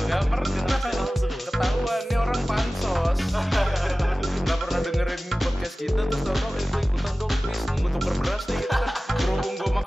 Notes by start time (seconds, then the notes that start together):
0.12 F#1, closed hi-hat, shaker
0.22 F#1, kick, closed hi-hat, shaker
0.36 shaker
0.45 F#1, closed hi-hat, open hi-hat, high woodblock, shaker
0.59 closed hi-hat, shaker
0.69 kick, snare, closed hi-hat, shaker
0.83 open hi-hat, high woodblock, shaker
0.92 F#1 B4, closed hi-hat, open hi-hat, shaker
1.06 B4, snare, closed hi-hat, shaker
1.16 kick, closed hi-hat, shaker
1.30 snare, shaker
1.40 closed hi-hat, open hi-hat, shaker
1.53 A1 B4, closed hi-hat, high woodblock, shaker
1.63 F#1, kick, snare, closed hi-hat, shaker
1.78 shaker
1.87 closed hi-hat, open hi-hat, shaker
2.01 closed hi-hat, shaker
2.10 F#1, kick, closed hi-hat, shaker
2.25 shaker
2.34 F#1, closed hi-hat, open hi-hat, high woodblock, shaker
2.48 F#1, closed hi-hat, shaker
2.58 kick, snare, closed hi-hat, shaker
2.72 open hi-hat, shaker
2.81 open hi-hat, shaker
2.95 E1, snare, closed hi-hat, shaker
3.05 F#1, kick, closed hi-hat, shaker
3.19 F#2, snare, shaker
3.29 kick, closed hi-hat, open hi-hat, shaker
3.43 closed hi-hat, shaker
3.52 F#1, kick, snare, closed hi-hat, shaker
3.66 high woodblock, shaker
3.76 closed hi-hat, open hi-hat, shaker
3.90 closed hi-hat, shaker
3.99 F#1, kick, closed hi-hat, shaker
4.14 shaker
4.23 F#1, closed hi-hat, open hi-hat, high woodblock, shaker
4.37 closed hi-hat, shaker
4.47 kick, snare, closed hi-hat, shaker
4.61 open hi-hat, high woodblock, shaker
4.70 F#1 B4, closed hi-hat, open hi-hat, shaker
4.84 B4, snare, closed hi-hat, shaker
4.94 kick, closed hi-hat, shaker
5.08 snare, shaker
5.18 closed hi-hat, open hi-hat, shaker
5.31 A1, closed hi-hat, high woodblock, shaker
5.41 F#1, kick, snare, closed hi-hat, shaker
5.56 shaker
5.65 closed hi-hat, open hi-hat, shaker
5.79 A4, closed hi-hat, shaker
5.88 F#1 A4, kick, closed hi-hat, shaker
6.03 shaker
6.12 F#1, closed hi-hat, open hi-hat, high woodblock, shaker
6.26 F#1, closed hi-hat, shaker
6.36 kick, snare, closed hi-hat, shaker
6.49 open hi-hat, shaker
6.59 open hi-hat, shaker
6.73 E1, snare, closed hi-hat, shaker
6.83 F#1, kick, closed hi-hat, shaker
6.97 snare, shaker
7.06 F#1, kick, closed hi-hat, open hi-hat, shaker
7.20 closed hi-hat, shaker
7.30 kick, snare, closed hi-hat, shaker
7.44 A1, high woodblock, shaker
7.54 closed hi-hat, open hi-hat, shaker
7.68 F#1, closed hi-hat, shaker
7.77 F#1, kick, closed hi-hat, shaker
7.92 shaker
8.01 F#1, closed hi-hat, open hi-hat, high woodblock, shaker
8.15 closed hi-hat, shaker
8.25 kick, snare, closed hi-hat, shaker
8.39 open hi-hat, high woodblock, shaker
8.48 F#1 B4, closed hi-hat, open hi-hat, shaker
8.62 B4, snare, closed hi-hat, shaker
8.72 kick, closed hi-hat, shaker
8.86 snare, shaker
8.96 closed hi-hat, open hi-hat, shaker
9.09 A1 B4, closed hi-hat, high woodblock, shaker
9.19 F#1, kick, snare, closed hi-hat, shaker
9.34 shaker
9.43 closed hi-hat, open hi-hat, shaker
9.57 closed hi-hat, shaker
9.66 F#1, kick, closed hi-hat, shaker
9.81 shaker